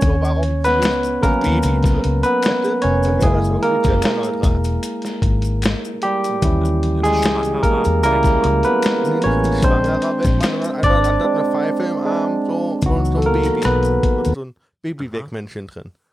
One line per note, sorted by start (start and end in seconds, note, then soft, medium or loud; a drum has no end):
0.00 0.85 D#2 medium
0.00 0.61 C#4 medium
0.00 0.67 C#5 loud
0.00 kick loud
0.00 closed hi-hat medium
0.00 maracas soft
0.25 maracas soft
0.43 closed hi-hat medium
0.64 1.20 B3 medium
0.64 1.19 B4 loud
0.64 snare soft
0.64 closed hi-hat soft
0.64 maracas soft
0.82 1.16 C#2 medium
0.82 finger snap medium
0.82 snare loud
0.82 closed hi-hat medium
0.82 maracas medium
1.03 closed hi-hat soft
1.03 maracas soft
1.23 2.39 F#3 medium
1.23 2.21 A#3 medium
1.23 2.39 C#4 medium
1.23 2.27 A#4 medium
1.23 kick medium
1.23 closed hi-hat medium
1.23 maracas soft
1.44 1.61 D#2 medium
1.44 closed hi-hat medium
1.44 maracas soft
1.63 1.96 C#2 medium
1.63 closed hi-hat medium
1.63 maracas medium
1.83 kick medium
1.83 snare soft
1.83 closed hi-hat soft
1.83 maracas soft
2.04 2.22 C#2 medium
2.04 closed hi-hat medium
2.23 2.79 B3 medium
2.23 2.78 B4 medium
2.23 closed hi-hat soft
2.23 maracas soft
2.42 finger snap medium
2.42 snare loud
2.42 closed hi-hat medium
2.42 maracas medium
2.64 maracas soft
2.82 3.16 F1 medium
2.82 3.20 C#4 medium
2.82 3.19 C#5 medium
2.82 closed hi-hat medium
3.03 closed hi-hat soft
3.03 maracas soft
3.21 3.56 F#1 loud
3.21 3.61 G#3 medium
3.21 3.64 G#4 medium
3.21 kick loud
3.21 closed hi-hat medium
3.21 maracas soft
3.25 3.63 A#3 medium
3.25 4.40 E4 medium
3.44 maracas soft
3.62 5.99 A#3 medium
3.62 6.10 A#4 medium
3.62 closed hi-hat medium
3.84 4.00 F#1 medium
3.84 kick loud
3.84 snare soft
3.84 closed hi-hat soft
3.84 maracas soft
4.02 finger snap medium
4.02 snare loud
4.02 closed hi-hat medium
4.02 maracas medium
4.23 closed hi-hat soft
4.23 maracas soft
4.43 4.76 E1 medium
4.43 kick medium
4.43 closed hi-hat medium
4.43 maracas soft
4.64 closed hi-hat medium
4.64 maracas soft
4.83 closed hi-hat medium
4.83 maracas medium
5.02 snare soft
5.02 closed hi-hat soft
5.02 maracas medium
5.22 5.73 G#1 medium
5.22 kick medium
5.22 closed hi-hat medium
5.42 closed hi-hat soft
5.42 maracas soft
5.62 finger snap medium
5.62 snare loud
5.62 closed hi-hat medium
5.62 maracas medium
5.85 maracas soft
6.02 7.01 G3 medium
6.02 7.07 G4 medium
6.02 closed hi-hat medium
6.24 closed hi-hat soft
6.24 maracas soft
6.42 7.24 D#2 loud
6.42 7.59 E3 medium
6.42 7.59 C#4 soft
6.42 7.60 E4 medium
6.42 kick loud
6.42 closed hi-hat medium
6.42 maracas soft
6.65 maracas soft
6.83 closed hi-hat medium
7.03 7.59 G#3 medium
7.03 7.64 G#4 loud
7.03 snare soft
7.03 closed hi-hat soft
7.03 maracas soft
7.22 7.56 C#2 medium
7.22 finger snap medium
7.22 snare loud
7.22 closed hi-hat medium
7.22 maracas medium
7.43 closed hi-hat soft
7.43 maracas medium
7.63 8.01 A#3 medium
7.63 8.02 A#4 loud
7.63 kick medium
7.63 closed hi-hat medium
7.63 maracas soft
7.84 8.05 E2 medium
7.84 closed hi-hat soft
7.84 maracas soft
8.03 8.37 C#2 loud
8.03 8.40 G3 medium
8.03 8.62 A#3 medium
8.03 8.40 C#4 soft
8.03 8.40 E4 medium
8.03 8.66 A#4 loud
8.03 closed hi-hat medium
8.03 maracas medium
8.23 kick medium
8.23 snare soft
8.23 closed hi-hat soft
8.23 maracas medium
8.44 8.62 C#2 medium
8.44 closed hi-hat medium
8.63 9.20 B3 medium
8.63 9.19 B4 medium
8.63 closed hi-hat soft
8.63 maracas soft
8.82 finger snap medium
8.82 snare loud
8.82 closed hi-hat medium
8.82 maracas medium
9.05 maracas soft
9.22 9.64 A1 medium
9.22 9.64 C#5 loud
9.22 closed hi-hat medium
9.27 9.62 C#4 medium
9.44 closed hi-hat soft
9.44 maracas soft
9.62 9.96 A#1 medium
9.62 10.18 G#3 medium
9.62 10.80 C4 medium
9.62 10.87 C5 loud
9.62 kick loud
9.62 closed hi-hat medium
9.62 maracas medium
9.66 10.19 D4 medium
9.84 closed hi-hat soft
9.84 maracas soft
10.02 closed hi-hat medium
10.23 10.40 A#1 medium
10.23 kick medium
10.23 snare soft
10.23 closed hi-hat soft
10.23 maracas soft
10.41 finger snap medium
10.41 snare loud
10.41 closed hi-hat medium
10.41 maracas medium
10.62 closed hi-hat soft
10.62 maracas soft
10.83 11.16 G#1 medium
10.83 11.24 D4 medium
10.83 11.99 D5 loud
10.83 kick medium
10.83 closed hi-hat medium
10.83 maracas soft
11.04 closed hi-hat soft
11.04 maracas soft
11.24 11.59 G#3 medium
11.24 11.60 C4 soft
11.24 11.60 D4 medium
12.05 12.80 G#3 medium
12.05 12.80 C4 soft
12.05 12.80 D4 medium
12.81 13.49 C#2 medium
12.81 13.38 E3 soft
12.81 13.16 F#3 medium
12.81 13.38 B3 soft
12.81 kick loud
12.81 closed hi-hat medium
12.81 maracas soft
12.86 13.39 D#4 medium
12.86 13.16 F#4 medium
13.05 maracas soft
13.17 13.23 A4 medium
13.22 13.62 A#4 medium
13.22 closed hi-hat medium
13.26 13.62 A#3 medium
13.43 cross-stick soft
13.43 closed hi-hat soft
13.43 maracas soft
13.62 13.97 B1 medium
13.62 14.35 B4 medium
13.62 finger snap medium
13.62 cross-stick loud
13.62 closed hi-hat medium
13.62 maracas medium
13.66 14.35 B3 medium
13.83 closed hi-hat soft
13.83 maracas soft
14.03 kick medium
14.03 closed hi-hat medium
14.25 14.35 D#2 medium
14.25 closed hi-hat soft
14.25 maracas soft